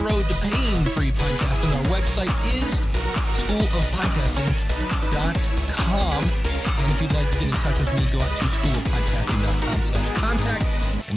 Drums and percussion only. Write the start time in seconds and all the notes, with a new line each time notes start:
0.09 kick, closed hi-hat
0.20 closed hi-hat
0.31 open hi-hat
0.42 closed hi-hat
0.53 kick, clap, closed hi-hat
0.64 closed hi-hat
0.75 open hi-hat
0.86 closed hi-hat
0.97 kick, closed hi-hat
1.08 closed hi-hat
1.19 open hi-hat
1.30 closed hi-hat
1.41 kick, clap, closed hi-hat
1.52 closed hi-hat
1.63 open hi-hat
1.74 closed hi-hat
1.85 kick, closed hi-hat
1.96 closed hi-hat
2.07 open hi-hat
2.17 closed hi-hat
2.28 kick, clap, closed hi-hat
2.39 closed hi-hat
2.50 open hi-hat
2.61 closed hi-hat
2.72 kick, closed hi-hat
2.83 closed hi-hat
2.94 open hi-hat
3.05 closed hi-hat
3.16 kick, clap, closed hi-hat
3.27 closed hi-hat
3.38 open hi-hat
3.49 closed hi-hat
3.60 kick, closed hi-hat
3.71 closed hi-hat
3.82 open hi-hat
3.93 closed hi-hat
4.04 kick, clap, closed hi-hat
4.15 closed hi-hat
4.25 open hi-hat
4.36 closed hi-hat
4.47 kick, closed hi-hat
4.58 closed hi-hat
4.69 open hi-hat
4.80 closed hi-hat
4.91 kick, clap, closed hi-hat
5.02 closed hi-hat
5.13 open hi-hat
5.24 closed hi-hat
5.35 kick, closed hi-hat
5.46 closed hi-hat
5.57 open hi-hat
5.68 closed hi-hat
5.79 kick, clap, closed hi-hat
5.90 closed hi-hat
6.01 open hi-hat
6.12 closed hi-hat
6.23 kick, closed hi-hat
6.33 closed hi-hat
6.44 open hi-hat
6.55 closed hi-hat
6.66 kick, clap, closed hi-hat
6.77 closed hi-hat
6.88 open hi-hat
6.99 closed hi-hat
7.10 kick, closed hi-hat
7.21 closed hi-hat
7.32 open hi-hat
7.43 closed hi-hat
7.54 kick, clap, closed hi-hat
7.65 closed hi-hat
7.76 open hi-hat
7.87 closed hi-hat
7.98 kick, closed hi-hat
8.09 closed hi-hat
8.20 open hi-hat
8.31 closed hi-hat
8.42 kick, clap, closed hi-hat
8.52 closed hi-hat
8.63 snare, open hi-hat
8.74 snare, closed hi-hat
8.85 kick, closed hi-hat
8.96 closed hi-hat
9.07 open hi-hat
9.18 closed hi-hat
9.29 kick, clap, closed hi-hat
9.40 closed hi-hat
9.51 open hi-hat
9.62 closed hi-hat
9.73 kick, closed hi-hat
9.84 closed hi-hat
9.95 open hi-hat
10.06 closed hi-hat
10.17 kick, clap, closed hi-hat
10.28 closed hi-hat
10.38 open hi-hat
10.50 closed hi-hat
10.60 kick, closed hi-hat
10.71 closed hi-hat
10.82 open hi-hat
10.93 closed hi-hat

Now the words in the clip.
road to pain free podcasting. Our website is schoolofpodcasting.com. And if you'd like to get in touch with me, go out to schoolofpodcasting.com slash contact. And